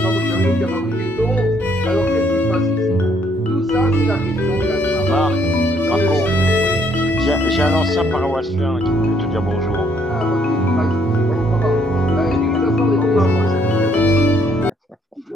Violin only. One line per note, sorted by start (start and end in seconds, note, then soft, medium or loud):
0.00 0.45 E5 medium
0.44 0.67 C#5 medium
0.67 0.78 B4 medium
0.91 1.34 A4 medium
1.61 1.86 B4 medium
1.85 2.77 C#5 medium
3.70 3.91 B4 medium
3.92 4.35 A4 medium
4.39 4.63 B4 medium
4.62 5.10 D5 medium
5.08 5.33 C#5 medium
5.32 5.78 D5 medium
5.79 6.27 D5 medium
6.25 6.94 E5 medium
6.95 8.31 E5 medium
13.25 13.46 A4 medium
13.47 13.94 C#5 medium
13.93 14.39 D5 medium
14.63 14.70 F#5 medium